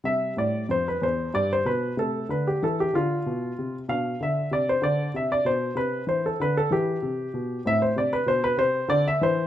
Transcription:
<<
  \new Staff \with { instrumentName = "Grand piano" } { \time 6/8 \key c \major \tempo 4. = 63 << { e''8 d''8 c''16 b'16 c''8 d''16 c''16 b'8 | a'8 b'16 g'16 a'16 g'16 f'4. | f''8 e''8 d''16 c''16 d''8 e''16 d''16 c''8 | b'8 c''16 a'16 b'16 a'16 g'4. |
\key a \minor e''16 c''16 d''16 b'16 c''16 b'16 c''8 d''16 e''16 c''8 | } \\ { g2. | a2. | d'2. | c'2. |
c'4. c'4. | } >> }
  \new Staff \with { instrumentName = "Grand piano" } { \clef bass \time 6/8 \key c \major c8 a,8 f,8 e,8 g,8 b,8 | c8 d8 e8 d8 b,8 c8 | b,8 d8 c8 d8 c8 b,8 | c8 e8 d8 e8 c8 b,8 |
\key a \minor a,8 c8 b,8 c8 d8 e8 | }
>>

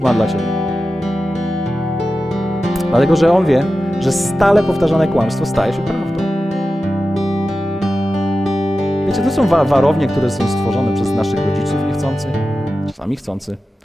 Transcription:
\new Staff \with { instrumentName = "Steel-string acoustic guitar" } { \time 4/4 \key g \mixolydian \tempo 4 = 93 << { <e g b g'>8 b4 g8 b4 a'8 g8 | <f g c' g'>8 c'4 g8 c'4 g'8 g8~ | g8 c'4 g8 c'4 g'8 g8 | g'8 d'8 g'8 d'8 b8 d'8 b8 d'8 |
g'8 d'8 g'8 d'8 b8 d'4. | } \\ { e,4 e4. b,4. | f,4 f4. c4. | c4 e4. g,4. | g,4. d4. g,4 |
g,4. d4. a,8 g,8 | } >> }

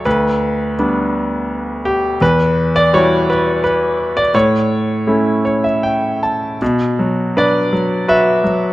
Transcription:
<<
  \new Staff \with { instrumentName = "Grand piano" } { \time 3/4 \key a \mixolydian \tempo 4 = 84 << { r2. | r2. | r4. cis''16 e''16 g''8 a''8 | \key b \minor r4 b'4 b'4 | } \\ { b'4 r4. g'8 | b'8. d''16 cis''8 b'8 b'8. d''16 | cis''2 r4 | r4 d''4 e''4 | } >> }
  \new Staff \with { instrumentName = "Grand piano" } { \clef bass \time 3/4 \key a \mixolydian d,4 <g b d'>2 | e,4 <g e' fis'>2 | a,4 <a cis' e'>2 | \key b \minor b,8 fis8 d'8 fis8 fis'8 fis8 | }
>>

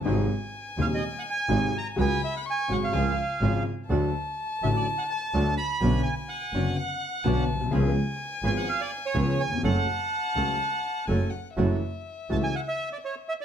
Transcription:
<<
  \new Staff \with { instrumentName = "Violin" } { \time 4/4 \key fis \minor \tempo 4 = 125 gis''1 | b''4 cis'''4 gis''4. r8 | a''1 | gis''2 fis''4 a''4 |
gis''1 | a''2. gis''8 fis''8 | e''1 | }
  \new Staff \with { instrumentName = "Bandoneon" } { \time 4/4 \key fis \minor r4. eis''16 dis''8 fis''16 gis''4 ais''8 | gis''8 e''16 fis''16 gis''8 fis''16 eis''4.~ eis''16 r8 | r4. e''16 d''8 fis''16 a''4 b''8~ | b''8 gis''8 fis''2~ fis''8 r8 |
r4. gis''16 fis''16 eis''16 d''8 cis''8. gis''8 | fis''2. r4 | r4. a''16 gis''16 fis''16 e''8 d''16 cis''8 e''16 d''16 | }
  \new Staff \with { instrumentName = "Bandoneon" } { \time 4/4 \key fis \minor <bis fis' gis'>8 r4 <bis fis' gis'>8 r4 <bis fis' gis'>8 r8 | <cis' fis' gis'>8 r4 <cis' fis' gis'>8 <cis' eis' gis'>8 r8 <cis' eis' gis'>8 r8 | <d' fis' a'>8 r4 <d' fis' a'>8 r4 <d' fis' a'>8 r8 | <cis' d' b'>8 r4 <cis' d' b'>8 r4 <cis' d' b'>8 r8 |
<cis' eis' b'>8 r4 <cis' eis' b'>8 r4 <cis' eis' b'>8 r8 | <cis' fis' a'>8 r4 <cis' fis' a'>8 r4 <cis' fis' a'>8 r8 | <e' fis' a'>8 r4 <e' fis' a'>8 r2 | }
  \new Staff \with { instrumentName = "Grand piano" } { \clef bass \time 4/4 \key fis \minor <gis,, gis, bis, fis gis dis'>8 r4 <dis,, dis, bis, fis gis dis'>8 r4 <gis,, gis, bis, fis gis dis'>8 r8 | <cis, cis fis gis fis'>8 r4 <gis,, gis, cis fis gis fis'>8 <cis, cis eis gis eis'>8 r8 <gis,, gis, cis eis gis eis'>8 r8 | <d, d fis a fis'>8 r4 <a,, a, d fis a fis'>8 r4 <d, d fis a fis'>8 r8 | <b,, b, d b cis' fis'>8 r4 <fis,, fis, d b cis' fis'>8 r4 <b,, b, d b cis' fis'>8 r32 ais,,32 b,,32 bis,,32 |
<cis, cis eis b cis' gis'>8 r4 <gis,, gis, eis b cis' gis'>8 r4 <cis, cis eis b cis' gis'>8 r32 dis,32 e,32 eis,32 | <fis, fis a cis' a'>8 r4 <cis, cis fis a cis' a'>8 r4 <fis, fis a cis' a'>8 r8 | <fis, e fis a cis' fis'>8 r4 <cis, cis e a cis' fis'>8 r2 | }
  \new Staff \with { instrumentName = "Double bass" } { \clef bass \time 4/4 \key fis \minor gis,,8 r4 dis,8 r4 gis,,8 r8 | cis,8 r4 gis,,8 cis,8 r8 gis,,8 r8 | d,8 r4 a,,8 r4 d,8 r8 | b,,8 r4 fis,,8 r4 b,,8 b,,8 |
cis,8 r4 gis,,8 r4 cis,8 r8 | fis,,8 r4 cis,8 r4 fis,,8 r8 | fis,,8 r4 cis,8 r2 | }
>>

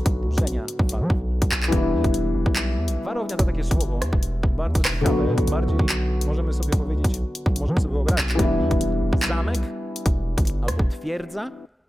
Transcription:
<<
  \new Staff \with { instrumentName = "Grand piano" } { \time 4/4 \key e \dorian \tempo 4 = 144 <d fis b d' fis'>1 | <e g b d' e'>1~ | <e g b d' e'>1 | <d fis b d' fis'>1~ |
<d fis b d' fis'>1 | <e g b d' e'>1~ | <e g b d' e'>1 | }
  \new Staff \with { instrumentName = "808-style bass" } { \clef bass \time 4/4 \key e \dorian b,,8 d,16 b,,8 r8 b,,8 fis16 b,,8. b,,16 b,,8 | e,,8 e,16 e,,16 e,,8 e,,16 b,,8. e,16 b,,16 r4 | e,,8. g,,8. e,16 e,,8. e,,8 e,16 e,,16 e,,8 | b,,8 b,16 b,,16 b,,8 d,16 b,,2~ b,,16 |
b,,8 d,16 b,,8 r8 b,,8 fis16 b,,8. b,,16 b,,8 | e,,8 e,16 e,,16 e,,8 e,,16 b,,8. e,16 b,,16 r4 | e,,8. g,,8. e,16 e,,16 r2 | }
  \new DrumStaff \with { instrumentName = "Drums" } \drummode { \time 4/4 <hh bd>8. <hh bd>16 hh8 hh16 bd16 hh8 bd8 r16 <hh bd>16 hc16 hc16 | <hh bd>8. <hh bd>16 hh8. bd16 <hc hh>8. hh16 r8. hh16 | <hh bd>8. <hh bd>16 hh8 <hh ss>16 bd16 hh8 bd8 r16 <hh bd>16 <hc hho ss>8 | <hh bd>8. <hh bd>16 hh8. bd16 <hc hh>8. hh16 r8. hh16 |
<hh bd>8. <hh bd>16 hh8 hh16 bd16 hh8 bd8 r16 <hh bd>16 hc16 hc16 | <hh bd>8. <hh bd>16 hh8. bd16 <hc hh>8. hh16 r8. hh16 | <hh bd>8. <hh bd>16 hh8 <hh ss>16 bd16 r4 r4 | }
>>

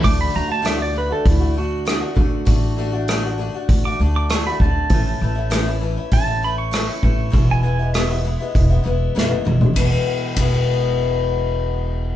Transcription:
<<
  \new Staff \with { instrumentName = "Pedal steel guitar" } { \time 4/4 \key e \mixolydian \tempo 4 = 99 d'''16 b''16 ais''16 a''16 e''16 d''16 b'16 a'16 e'8 fis'4.~ | fis'4. r8. d'''16 r16 d'''16 cis'''16 b''16 a''8~ | a''4. r8 a''8 b''16 cis'''4~ cis'''16~ | cis'''16 gis''16 gis''8 e''2 r4 |
r1 | }
  \new Staff \with { instrumentName = "Steel-string acoustic guitar" } { \time 4/4 \key e \mixolydian <d a d' fis'>8 <d a d' fis'>16 <a d' fis'>16 <d a d' fis'>16 <a d' fis'>16 <d a d' fis'>16 <a d' fis'>8 <a d' fis'>16 <d a d' fis'>8 <d a d' fis'>16 <a d' fis'>16 <d a d' fis'>8 | <d a d' fis'>8 <d a d' fis'>16 <a d' fis'>16 <d a d' fis'>16 <a d' fis'>16 <d a d' fis'>16 <a d' fis'>8 <a d' fis'>16 <d a d' fis'>8 <d a d' fis'>16 <a d' fis'>16 <d a d' fis'>8 | <a, e a cis' e'>8 <e a cis' e'>16 <a cis' e'>16 <a, e a cis' e'>16 <a cis' e'>16 <e a cis' e'>16 <a cis' e'>8 <a cis' e'>16 <e a cis' e'>8 <a, e a cis' e'>16 <a cis' e'>16 <e a cis' e'>8 | <e, b, e gis b e'>8 <e gis b e'>16 <e gis b e'>16 <e, b, e gis b e'>16 <e gis b e'>16 <e gis b e'>16 <e gis b e'>8 <e gis b e'>16 <e gis b e'>8 <e, b, e gis b e'>16 <e gis b e'>16 <e gis b e'>8 |
<e, b, e gis b e'>16 r8. <e, b, e gis b e'>2. | }
  \new Staff \with { instrumentName = "Upright bass" } { \clef bass \time 4/4 \key e \mixolydian d,8 d,4. d,4. d,8 | a,,2 d,8 d,4 d,8 | a,,8 a,,4. a,,4. a,,8 | e,,2 e,,8 e,,8 fis,,8 e,,8 |
e,,8 r8 e,,2. | }
  \new DrumStaff \with { instrumentName = "Drums" } \drummode { \time 4/4 <hho bd>4 <hho ss>4 <hho bd>4 <hho ss>8 bd8 | <hho bd>4 <hho ss>4 <hho bd>4 <hho ss>8 bd8 | <hho bd>4 <hho ss>4 <hho bd>4 <hho ss>8 bd8 | <hho bd>4 <hho ss>4 <hho bd>4 sn16 tommh16 toml16 tomfh16 |
<bd cymr>4 <bd cymr>4 r4 r4 | }
>>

